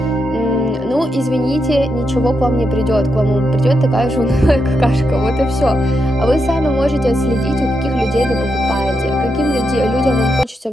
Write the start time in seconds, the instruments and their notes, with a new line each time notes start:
Already playing: synth drone C2 C3, ambient pad D#4 G4 C5 D5, synth texture D#4
4.43 ambient pad C4, synth texture G5, taiko
5.40 ambient pad B4
5.83 ambient pad F4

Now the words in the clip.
ну, извините, ничего к вам не придет, к вам придет такая же унылая какашка, вот и все. А вы сами можете отследить, у каких людей вы покупаете, каким люди, людям вам хочется